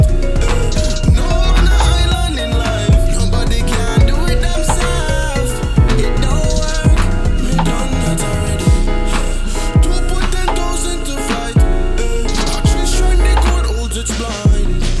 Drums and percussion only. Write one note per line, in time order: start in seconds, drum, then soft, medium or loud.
0.09 closed hi-hat medium
0.22 closed hi-hat medium
0.36 kick loud
0.36 closed hi-hat medium
0.49 snare medium
0.49 clap loud
0.49 closed hi-hat loud
0.63 closed hi-hat medium
0.77 kick medium
0.77 closed hi-hat medium
0.90 closed hi-hat medium
1.03 kick medium
1.03 closed hi-hat loud
1.17 closed hi-hat soft
1.30 kick loud
1.30 closed hi-hat medium
1.44 closed hi-hat soft
1.57 snare medium
1.57 clap loud
1.57 closed hi-hat medium
1.71 closed hi-hat medium
1.84 closed hi-hat medium
1.98 closed hi-hat medium
2.11 kick loud
2.11 closed hi-hat medium
2.25 closed hi-hat medium
2.39 closed hi-hat medium
2.52 kick loud
2.52 closed hi-hat medium
2.65 snare medium
2.65 clap loud
2.65 closed hi-hat medium
2.79 closed hi-hat medium
2.93 kick loud
2.93 closed hi-hat medium
3.06 closed hi-hat medium
3.20 closed hi-hat loud
3.33 closed hi-hat medium
3.47 kick medium
3.47 closed hi-hat medium
3.60 closed hi-hat medium
3.73 snare medium
3.73 clap loud
3.73 closed hi-hat medium
3.87 closed hi-hat soft
4.01 kick loud
4.01 closed hi-hat medium
4.14 closed hi-hat medium
4.28 kick loud
4.28 closed hi-hat medium
4.41 closed hi-hat medium
4.55 closed hi-hat medium
4.68 kick loud
4.68 closed hi-hat medium
4.82 snare medium
4.82 clap loud
4.82 closed hi-hat medium
4.95 closed hi-hat medium
5.09 kick loud
5.09 closed hi-hat medium
5.22 closed hi-hat medium
5.36 kick medium
5.36 closed hi-hat loud
5.50 closed hi-hat medium
5.63 kick medium
5.63 closed hi-hat medium
5.76 closed hi-hat medium
5.89 snare medium
5.89 clap loud
5.89 closed hi-hat medium
6.04 closed hi-hat medium
6.17 closed hi-hat medium
6.30 closed hi-hat medium
6.44 kick loud
6.44 closed hi-hat medium
6.57 closed hi-hat medium
6.71 closed hi-hat medium
6.84 kick loud
6.84 closed hi-hat medium
6.98 snare medium
6.98 clap loud
6.98 closed hi-hat loud
7.11 closed hi-hat medium
7.25 kick loud
7.25 closed hi-hat medium
7.39 closed hi-hat medium
7.52 closed hi-hat loud
7.52 high tom medium
7.66 closed hi-hat soft
7.66 high tom medium
7.79 closed hi-hat medium
7.79 mid tom medium
7.92 closed hi-hat soft
7.92 mid tom medium
8.06 closed hi-hat medium
8.06 mid tom medium
8.20 closed hi-hat medium
8.20 mid tom medium
8.33 closed hi-hat medium
8.33 floor tom loud
8.47 closed hi-hat medium
8.47 floor tom medium
8.60 crash medium
9.14 snare medium
9.14 clap loud
10.22 snare medium
10.22 clap loud
11.30 snare medium
11.30 clap loud
12.38 snare medium
12.38 clap medium
13.46 snare medium
13.46 clap loud